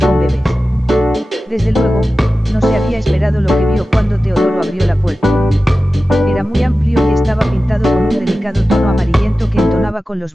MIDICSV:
0, 0, Header, 1, 7, 480
1, 0, Start_track
1, 0, Tempo, 868810
1, 1694, Time_signature, 4, 2, 24, 8
1, 5488, End_track
2, 0, Start_track
2, 0, Title_t, "Synth stab"
2, 0, Program_c, 0, 62
2, 10, Note_on_c, 0, 62, 92
2, 15, Note_on_c, 0, 66, 84
2, 18, Note_on_c, 0, 69, 111
2, 153, Note_off_c, 0, 62, 0
2, 155, Note_off_c, 0, 66, 0
2, 157, Note_off_c, 0, 69, 0
2, 491, Note_on_c, 0, 62, 92
2, 495, Note_on_c, 0, 66, 88
2, 499, Note_on_c, 0, 69, 98
2, 634, Note_off_c, 0, 62, 0
2, 636, Note_off_c, 0, 66, 0
2, 638, Note_off_c, 0, 69, 0
2, 970, Note_on_c, 0, 60, 96
2, 974, Note_on_c, 0, 64, 85
2, 977, Note_on_c, 0, 69, 99
2, 1113, Note_off_c, 0, 60, 0
2, 1115, Note_off_c, 0, 64, 0
2, 1117, Note_off_c, 0, 69, 0
2, 1449, Note_on_c, 0, 60, 92
2, 1453, Note_on_c, 0, 64, 84
2, 1456, Note_on_c, 0, 69, 99
2, 1593, Note_off_c, 0, 60, 0
2, 1594, Note_off_c, 0, 64, 0
2, 1596, Note_off_c, 0, 69, 0
2, 1930, Note_on_c, 0, 62, 92
2, 1933, Note_on_c, 0, 66, 87
2, 1936, Note_on_c, 0, 69, 98
2, 2073, Note_off_c, 0, 62, 0
2, 2075, Note_off_c, 0, 66, 0
2, 2076, Note_off_c, 0, 69, 0
2, 2410, Note_on_c, 0, 62, 88
2, 2412, Note_on_c, 0, 66, 84
2, 2416, Note_on_c, 0, 69, 111
2, 2553, Note_off_c, 0, 62, 0
2, 2554, Note_off_c, 0, 66, 0
2, 2556, Note_off_c, 0, 69, 0
2, 2888, Note_on_c, 0, 62, 89
2, 2892, Note_on_c, 0, 67, 93
2, 2895, Note_on_c, 0, 71, 98
2, 3032, Note_off_c, 0, 62, 0
2, 3034, Note_off_c, 0, 67, 0
2, 3036, Note_off_c, 0, 71, 0
2, 3369, Note_on_c, 0, 62, 87
2, 3372, Note_on_c, 0, 67, 81
2, 3377, Note_on_c, 0, 71, 102
2, 3513, Note_off_c, 0, 62, 0
2, 3515, Note_off_c, 0, 67, 0
2, 3517, Note_off_c, 0, 71, 0
2, 3849, Note_on_c, 0, 62, 89
2, 3853, Note_on_c, 0, 66, 84
2, 3855, Note_on_c, 0, 69, 109
2, 3993, Note_off_c, 0, 62, 0
2, 3995, Note_off_c, 0, 66, 0
2, 3996, Note_off_c, 0, 69, 0
2, 4332, Note_on_c, 0, 62, 94
2, 4335, Note_on_c, 0, 66, 86
2, 4339, Note_on_c, 0, 69, 102
2, 4475, Note_off_c, 0, 62, 0
2, 4476, Note_off_c, 0, 66, 0
2, 4478, Note_off_c, 0, 69, 0
2, 4813, Note_on_c, 0, 60, 94
2, 4816, Note_on_c, 0, 64, 89
2, 4818, Note_on_c, 0, 69, 104
2, 4955, Note_off_c, 0, 60, 0
2, 4957, Note_off_c, 0, 64, 0
2, 4958, Note_off_c, 0, 69, 0
2, 5291, Note_on_c, 0, 60, 101
2, 5295, Note_on_c, 0, 64, 88
2, 5299, Note_on_c, 0, 69, 99
2, 5434, Note_off_c, 0, 60, 0
2, 5437, Note_off_c, 0, 64, 0
2, 5438, Note_off_c, 0, 69, 0
2, 5488, End_track
3, 0, Start_track
3, 0, Title_t, "Clean electric guitar"
3, 0, Program_c, 1, 27
3, 12, Note_on_c, 1, 57, 75
3, 14, Note_on_c, 1, 62, 85
3, 17, Note_on_c, 1, 66, 75
3, 21, Note_on_c, 1, 69, 82
3, 140, Note_off_c, 1, 57, 0
3, 141, Note_off_c, 1, 62, 0
3, 142, Note_off_c, 1, 66, 0
3, 144, Note_off_c, 1, 69, 0
3, 491, Note_on_c, 1, 57, 77
3, 496, Note_on_c, 1, 62, 95
3, 499, Note_on_c, 1, 66, 94
3, 500, Note_on_c, 1, 69, 98
3, 620, Note_off_c, 1, 57, 0
3, 622, Note_off_c, 1, 62, 0
3, 623, Note_off_c, 1, 66, 0
3, 624, Note_off_c, 1, 69, 0
3, 972, Note_on_c, 1, 57, 78
3, 976, Note_on_c, 1, 60, 83
3, 978, Note_on_c, 1, 64, 81
3, 981, Note_on_c, 1, 69, 85
3, 1100, Note_off_c, 1, 57, 0
3, 1102, Note_off_c, 1, 60, 0
3, 1103, Note_off_c, 1, 64, 0
3, 1104, Note_off_c, 1, 69, 0
3, 1455, Note_on_c, 1, 57, 74
3, 1458, Note_on_c, 1, 60, 67
3, 1460, Note_on_c, 1, 64, 70
3, 1461, Note_on_c, 1, 69, 69
3, 1581, Note_off_c, 1, 57, 0
3, 1583, Note_off_c, 1, 60, 0
3, 1584, Note_off_c, 1, 64, 0
3, 1584, Note_off_c, 1, 69, 0
3, 1933, Note_on_c, 1, 57, 101
3, 1936, Note_on_c, 1, 62, 94
3, 1938, Note_on_c, 1, 66, 100
3, 1941, Note_on_c, 1, 69, 94
3, 2061, Note_off_c, 1, 57, 0
3, 2062, Note_off_c, 1, 62, 0
3, 2063, Note_off_c, 1, 66, 0
3, 2065, Note_off_c, 1, 69, 0
3, 2413, Note_on_c, 1, 57, 75
3, 2417, Note_on_c, 1, 62, 88
3, 2417, Note_on_c, 1, 66, 81
3, 2421, Note_on_c, 1, 69, 90
3, 2541, Note_off_c, 1, 57, 0
3, 2543, Note_off_c, 1, 62, 0
3, 2543, Note_off_c, 1, 66, 0
3, 2545, Note_off_c, 1, 69, 0
3, 2888, Note_on_c, 1, 55, 93
3, 2893, Note_on_c, 1, 59, 98
3, 2894, Note_on_c, 1, 62, 93
3, 2897, Note_on_c, 1, 67, 89
3, 3019, Note_off_c, 1, 55, 0
3, 3021, Note_off_c, 1, 59, 0
3, 3022, Note_off_c, 1, 62, 0
3, 3023, Note_off_c, 1, 67, 0
3, 3373, Note_on_c, 1, 55, 74
3, 3376, Note_on_c, 1, 59, 68
3, 3379, Note_on_c, 1, 62, 73
3, 3382, Note_on_c, 1, 67, 72
3, 3501, Note_off_c, 1, 55, 0
3, 3503, Note_off_c, 1, 59, 0
3, 3504, Note_off_c, 1, 62, 0
3, 3505, Note_off_c, 1, 67, 0
3, 3846, Note_on_c, 1, 57, 88
3, 3851, Note_on_c, 1, 62, 84
3, 3853, Note_on_c, 1, 66, 91
3, 3855, Note_on_c, 1, 69, 96
3, 3977, Note_off_c, 1, 57, 0
3, 3980, Note_off_c, 1, 62, 0
3, 3981, Note_off_c, 1, 66, 0
3, 3982, Note_off_c, 1, 69, 0
3, 4332, Note_on_c, 1, 57, 88
3, 4333, Note_on_c, 1, 62, 85
3, 4337, Note_on_c, 1, 66, 96
3, 4340, Note_on_c, 1, 69, 102
3, 4461, Note_off_c, 1, 57, 0
3, 4461, Note_off_c, 1, 62, 0
3, 4463, Note_off_c, 1, 66, 0
3, 4464, Note_off_c, 1, 69, 0
3, 4807, Note_on_c, 1, 57, 77
3, 4810, Note_on_c, 1, 60, 82
3, 4814, Note_on_c, 1, 64, 82
3, 4815, Note_on_c, 1, 69, 89
3, 4938, Note_off_c, 1, 57, 0
3, 4940, Note_off_c, 1, 60, 0
3, 4942, Note_off_c, 1, 64, 0
3, 4942, Note_off_c, 1, 69, 0
3, 5287, Note_on_c, 1, 57, 78
3, 5289, Note_on_c, 1, 60, 82
3, 5293, Note_on_c, 1, 64, 87
3, 5294, Note_on_c, 1, 69, 80
3, 5418, Note_off_c, 1, 57, 0
3, 5419, Note_off_c, 1, 60, 0
3, 5421, Note_off_c, 1, 64, 0
3, 5422, Note_off_c, 1, 69, 0
3, 5488, End_track
4, 0, Start_track
4, 0, Title_t, "Tonewheel organ"
4, 0, Program_c, 2, 16
4, 16, Note_on_c, 2, 54, 79
4, 18, Note_on_c, 2, 57, 72
4, 18, Note_on_c, 2, 62, 85
4, 74, Note_off_c, 2, 54, 0
4, 75, Note_off_c, 2, 57, 0
4, 75, Note_off_c, 2, 62, 0
4, 159, Note_on_c, 2, 38, 60
4, 160, Note_on_c, 2, 45, 58
4, 198, Note_off_c, 2, 38, 0
4, 198, Note_off_c, 2, 45, 0
4, 400, Note_on_c, 2, 45, 53
4, 403, Note_on_c, 2, 38, 53
4, 438, Note_off_c, 2, 45, 0
4, 440, Note_off_c, 2, 38, 0
4, 494, Note_on_c, 2, 54, 70
4, 497, Note_on_c, 2, 57, 68
4, 499, Note_on_c, 2, 62, 83
4, 553, Note_off_c, 2, 54, 0
4, 554, Note_off_c, 2, 57, 0
4, 555, Note_off_c, 2, 62, 0
4, 637, Note_on_c, 2, 57, 68
4, 642, Note_on_c, 2, 62, 83
4, 677, Note_off_c, 2, 57, 0
4, 679, Note_off_c, 2, 62, 0
4, 876, Note_on_c, 2, 45, 51
4, 916, Note_off_c, 2, 45, 0
4, 971, Note_on_c, 2, 52, 67
4, 972, Note_on_c, 2, 57, 66
4, 974, Note_on_c, 2, 60, 71
4, 1031, Note_off_c, 2, 52, 0
4, 1032, Note_off_c, 2, 57, 0
4, 1033, Note_off_c, 2, 60, 0
4, 1117, Note_on_c, 2, 45, 60
4, 1157, Note_off_c, 2, 45, 0
4, 1359, Note_on_c, 2, 45, 59
4, 1398, Note_off_c, 2, 45, 0
4, 1452, Note_on_c, 2, 52, 78
4, 1453, Note_on_c, 2, 57, 68
4, 1454, Note_on_c, 2, 60, 85
4, 1512, Note_off_c, 2, 52, 0
4, 1513, Note_off_c, 2, 57, 0
4, 1513, Note_off_c, 2, 60, 0
4, 1600, Note_on_c, 2, 45, 60
4, 1638, Note_off_c, 2, 45, 0
4, 1836, Note_on_c, 2, 38, 56
4, 1839, Note_on_c, 2, 45, 52
4, 1876, Note_off_c, 2, 38, 0
4, 1878, Note_off_c, 2, 45, 0
4, 1928, Note_on_c, 2, 54, 81
4, 1930, Note_on_c, 2, 57, 74
4, 1933, Note_on_c, 2, 62, 91
4, 1990, Note_off_c, 2, 54, 0
4, 1991, Note_off_c, 2, 57, 0
4, 1993, Note_off_c, 2, 62, 0
4, 2076, Note_on_c, 2, 45, 64
4, 2079, Note_on_c, 2, 38, 62
4, 2117, Note_off_c, 2, 45, 0
4, 2118, Note_off_c, 2, 38, 0
4, 2319, Note_on_c, 2, 38, 57
4, 2319, Note_on_c, 2, 45, 54
4, 2358, Note_off_c, 2, 38, 0
4, 2358, Note_off_c, 2, 45, 0
4, 2412, Note_on_c, 2, 54, 80
4, 2415, Note_on_c, 2, 57, 71
4, 2417, Note_on_c, 2, 62, 78
4, 2472, Note_off_c, 2, 54, 0
4, 2474, Note_off_c, 2, 57, 0
4, 2474, Note_off_c, 2, 62, 0
4, 2558, Note_on_c, 2, 57, 72
4, 2563, Note_on_c, 2, 62, 82
4, 2598, Note_off_c, 2, 57, 0
4, 2600, Note_off_c, 2, 62, 0
4, 2798, Note_on_c, 2, 43, 56
4, 2799, Note_on_c, 2, 50, 58
4, 2838, Note_off_c, 2, 43, 0
4, 2838, Note_off_c, 2, 50, 0
4, 2898, Note_on_c, 2, 55, 72
4, 2898, Note_on_c, 2, 59, 62
4, 2901, Note_on_c, 2, 62, 83
4, 2955, Note_off_c, 2, 55, 0
4, 2955, Note_off_c, 2, 59, 0
4, 2957, Note_off_c, 2, 62, 0
4, 3038, Note_on_c, 2, 50, 65
4, 3040, Note_on_c, 2, 43, 61
4, 3077, Note_off_c, 2, 50, 0
4, 3078, Note_off_c, 2, 43, 0
4, 3284, Note_on_c, 2, 43, 58
4, 3285, Note_on_c, 2, 50, 59
4, 3320, Note_off_c, 2, 43, 0
4, 3321, Note_off_c, 2, 50, 0
4, 3376, Note_on_c, 2, 55, 75
4, 3379, Note_on_c, 2, 59, 65
4, 3381, Note_on_c, 2, 62, 79
4, 3434, Note_off_c, 2, 55, 0
4, 3436, Note_off_c, 2, 59, 0
4, 3437, Note_off_c, 2, 62, 0
4, 3524, Note_on_c, 2, 43, 60
4, 3524, Note_on_c, 2, 50, 62
4, 3561, Note_off_c, 2, 43, 0
4, 3561, Note_off_c, 2, 50, 0
4, 3762, Note_on_c, 2, 38, 51
4, 3763, Note_on_c, 2, 45, 55
4, 3800, Note_off_c, 2, 38, 0
4, 3800, Note_off_c, 2, 45, 0
4, 3859, Note_on_c, 2, 54, 82
4, 3862, Note_on_c, 2, 57, 77
4, 3862, Note_on_c, 2, 62, 86
4, 3916, Note_off_c, 2, 54, 0
4, 3917, Note_off_c, 2, 57, 0
4, 3917, Note_off_c, 2, 62, 0
4, 4002, Note_on_c, 2, 38, 55
4, 4004, Note_on_c, 2, 45, 60
4, 4040, Note_off_c, 2, 38, 0
4, 4041, Note_off_c, 2, 45, 0
4, 4244, Note_on_c, 2, 38, 54
4, 4244, Note_on_c, 2, 45, 59
4, 4281, Note_off_c, 2, 38, 0
4, 4281, Note_off_c, 2, 45, 0
4, 4342, Note_on_c, 2, 54, 72
4, 4343, Note_on_c, 2, 57, 74
4, 4344, Note_on_c, 2, 62, 77
4, 4397, Note_off_c, 2, 54, 0
4, 4398, Note_off_c, 2, 57, 0
4, 4398, Note_off_c, 2, 62, 0
4, 4485, Note_on_c, 2, 57, 71
4, 4488, Note_on_c, 2, 62, 81
4, 4521, Note_off_c, 2, 57, 0
4, 4523, Note_off_c, 2, 62, 0
4, 4726, Note_on_c, 2, 45, 57
4, 4762, Note_off_c, 2, 45, 0
4, 4815, Note_on_c, 2, 52, 76
4, 4815, Note_on_c, 2, 57, 66
4, 4818, Note_on_c, 2, 60, 75
4, 4874, Note_off_c, 2, 52, 0
4, 4874, Note_off_c, 2, 57, 0
4, 4876, Note_off_c, 2, 60, 0
4, 4962, Note_on_c, 2, 45, 63
4, 5000, Note_off_c, 2, 45, 0
4, 5203, Note_on_c, 2, 45, 58
4, 5241, Note_off_c, 2, 45, 0
4, 5296, Note_on_c, 2, 52, 73
4, 5297, Note_on_c, 2, 57, 69
4, 5298, Note_on_c, 2, 60, 81
4, 5355, Note_off_c, 2, 52, 0
4, 5355, Note_off_c, 2, 57, 0
4, 5356, Note_off_c, 2, 60, 0
4, 5442, Note_on_c, 2, 45, 60
4, 5480, Note_off_c, 2, 45, 0
4, 5488, End_track
5, 0, Start_track
5, 0, Title_t, "Fingered electric bass"
5, 0, Program_c, 3, 33
5, 20, Note_on_c, 3, 36, 77
5, 244, Note_off_c, 3, 36, 0
5, 255, Note_on_c, 3, 35, 97
5, 618, Note_off_c, 3, 35, 0
5, 882, Note_on_c, 3, 33, 93
5, 971, Note_off_c, 3, 33, 0
5, 974, Note_on_c, 3, 35, 94
5, 1201, Note_off_c, 3, 35, 0
5, 1215, Note_on_c, 3, 33, 88
5, 1673, Note_off_c, 3, 33, 0
5, 1697, Note_on_c, 3, 38, 113
5, 1922, Note_off_c, 3, 38, 0
5, 1937, Note_on_c, 3, 35, 90
5, 2073, Note_off_c, 3, 35, 0
5, 2177, Note_on_c, 3, 33, 86
5, 2403, Note_off_c, 3, 33, 0
5, 2654, Note_on_c, 3, 31, 98
5, 2791, Note_off_c, 3, 31, 0
5, 2898, Note_on_c, 3, 33, 94
5, 3033, Note_off_c, 3, 33, 0
5, 3044, Note_on_c, 3, 31, 94
5, 3132, Note_off_c, 3, 31, 0
5, 3138, Note_on_c, 3, 30, 102
5, 3500, Note_off_c, 3, 30, 0
5, 3619, Note_on_c, 3, 38, 113
5, 3844, Note_off_c, 3, 38, 0
5, 3861, Note_on_c, 3, 36, 83
5, 4085, Note_off_c, 3, 36, 0
5, 4098, Note_on_c, 3, 35, 94
5, 4460, Note_off_c, 3, 35, 0
5, 4727, Note_on_c, 3, 33, 92
5, 4814, Note_off_c, 3, 33, 0
5, 4820, Note_on_c, 3, 35, 96
5, 5044, Note_off_c, 3, 35, 0
5, 5059, Note_on_c, 3, 33, 87
5, 5488, Note_off_c, 3, 33, 0
5, 5488, End_track
6, 0, Start_track
6, 0, Title_t, "Muted clean electric guitar strokes"
6, 1601, Note_on_c, 9, 29, 38
6, 1656, Note_off_c, 9, 29, 0
6, 3515, Note_on_c, 9, 29, 48
6, 3571, Note_off_c, 9, 29, 0
6, 5437, Note_on_c, 9, 29, 43
6, 5488, Note_off_c, 9, 29, 0
6, 5488, End_track
7, 0, Start_track
7, 0, Title_t, "Drums"
7, 3, Note_on_c, 9, 42, 82
7, 58, Note_off_c, 9, 42, 0
7, 160, Note_on_c, 9, 42, 46
7, 215, Note_off_c, 9, 42, 0
7, 252, Note_on_c, 9, 36, 114
7, 252, Note_on_c, 9, 37, 102
7, 256, Note_on_c, 9, 42, 70
7, 307, Note_off_c, 9, 36, 0
7, 307, Note_off_c, 9, 37, 0
7, 311, Note_off_c, 9, 42, 0
7, 490, Note_on_c, 9, 42, 74
7, 545, Note_off_c, 9, 42, 0
7, 633, Note_on_c, 9, 42, 59
7, 688, Note_off_c, 9, 42, 0
7, 726, Note_on_c, 9, 42, 89
7, 781, Note_off_c, 9, 42, 0
7, 878, Note_on_c, 9, 42, 51
7, 934, Note_off_c, 9, 42, 0
7, 969, Note_on_c, 9, 42, 64
7, 1024, Note_off_c, 9, 42, 0
7, 1120, Note_on_c, 9, 42, 47
7, 1175, Note_off_c, 9, 42, 0
7, 1208, Note_on_c, 9, 37, 104
7, 1209, Note_on_c, 9, 42, 85
7, 1212, Note_on_c, 9, 36, 91
7, 1264, Note_off_c, 9, 37, 0
7, 1264, Note_off_c, 9, 42, 0
7, 1267, Note_off_c, 9, 36, 0
7, 1356, Note_on_c, 9, 42, 50
7, 1411, Note_off_c, 9, 42, 0
7, 1454, Note_on_c, 9, 46, 45
7, 1509, Note_off_c, 9, 46, 0
7, 1690, Note_on_c, 9, 42, 79
7, 1746, Note_off_c, 9, 42, 0
7, 1922, Note_on_c, 9, 42, 70
7, 1977, Note_off_c, 9, 42, 0
7, 2079, Note_on_c, 9, 42, 48
7, 2134, Note_off_c, 9, 42, 0
7, 2170, Note_on_c, 9, 37, 104
7, 2172, Note_on_c, 9, 36, 115
7, 2174, Note_on_c, 9, 42, 78
7, 2225, Note_off_c, 9, 37, 0
7, 2227, Note_off_c, 9, 36, 0
7, 2229, Note_off_c, 9, 42, 0
7, 2409, Note_on_c, 9, 42, 68
7, 2464, Note_off_c, 9, 42, 0
7, 2555, Note_on_c, 9, 42, 62
7, 2610, Note_off_c, 9, 42, 0
7, 2650, Note_on_c, 9, 42, 81
7, 2706, Note_off_c, 9, 42, 0
7, 2803, Note_on_c, 9, 42, 53
7, 2858, Note_off_c, 9, 42, 0
7, 2896, Note_on_c, 9, 42, 65
7, 2951, Note_off_c, 9, 42, 0
7, 3045, Note_on_c, 9, 42, 52
7, 3100, Note_off_c, 9, 42, 0
7, 3133, Note_on_c, 9, 37, 110
7, 3134, Note_on_c, 9, 42, 94
7, 3135, Note_on_c, 9, 36, 93
7, 3188, Note_off_c, 9, 37, 0
7, 3189, Note_off_c, 9, 42, 0
7, 3190, Note_off_c, 9, 36, 0
7, 3278, Note_on_c, 9, 42, 51
7, 3334, Note_off_c, 9, 42, 0
7, 3380, Note_on_c, 9, 42, 65
7, 3435, Note_off_c, 9, 42, 0
7, 3615, Note_on_c, 9, 64, 68
7, 3618, Note_on_c, 9, 42, 75
7, 3671, Note_off_c, 9, 64, 0
7, 3673, Note_off_c, 9, 42, 0
7, 3850, Note_on_c, 9, 42, 73
7, 3905, Note_off_c, 9, 42, 0
7, 4005, Note_on_c, 9, 42, 50
7, 4060, Note_off_c, 9, 42, 0
7, 4095, Note_on_c, 9, 36, 106
7, 4096, Note_on_c, 9, 37, 101
7, 4096, Note_on_c, 9, 63, 55
7, 4100, Note_on_c, 9, 42, 78
7, 4150, Note_off_c, 9, 36, 0
7, 4151, Note_off_c, 9, 37, 0
7, 4151, Note_off_c, 9, 63, 0
7, 4155, Note_off_c, 9, 42, 0
7, 4333, Note_on_c, 9, 42, 79
7, 4388, Note_off_c, 9, 42, 0
7, 4477, Note_on_c, 9, 42, 60
7, 4480, Note_on_c, 9, 63, 64
7, 4533, Note_off_c, 9, 42, 0
7, 4535, Note_off_c, 9, 63, 0
7, 4568, Note_on_c, 9, 42, 77
7, 4576, Note_on_c, 9, 64, 71
7, 4623, Note_off_c, 9, 42, 0
7, 4631, Note_off_c, 9, 64, 0
7, 4722, Note_on_c, 9, 42, 54
7, 4777, Note_off_c, 9, 42, 0
7, 4812, Note_on_c, 9, 42, 61
7, 4813, Note_on_c, 9, 64, 59
7, 4867, Note_off_c, 9, 42, 0
7, 4869, Note_off_c, 9, 64, 0
7, 4959, Note_on_c, 9, 42, 55
7, 5014, Note_off_c, 9, 42, 0
7, 5050, Note_on_c, 9, 37, 112
7, 5051, Note_on_c, 9, 42, 87
7, 5053, Note_on_c, 9, 36, 104
7, 5105, Note_off_c, 9, 37, 0
7, 5106, Note_off_c, 9, 42, 0
7, 5109, Note_off_c, 9, 36, 0
7, 5194, Note_on_c, 9, 42, 50
7, 5249, Note_off_c, 9, 42, 0
7, 5295, Note_on_c, 9, 42, 60
7, 5350, Note_off_c, 9, 42, 0
7, 5488, End_track
0, 0, End_of_file